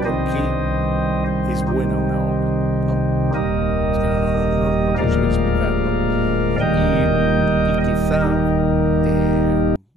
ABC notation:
X:1
M:4/4
L:1/8
Q:1/4=74
K:Eb
V:1 name="Pipe organ"
[Gce]3 c [CEG]4 | [GBe]4 [Bdf]4 | [Beg]3 e [EGB]4 |]
V:2 name="Pipe organ" clef=bass
[C,,C,E,G,C]8 | [E,,,E,,G,B,]4 [D,,,D,,F,A,B,]4 | [E,,,E,,E,G,B,]8 |]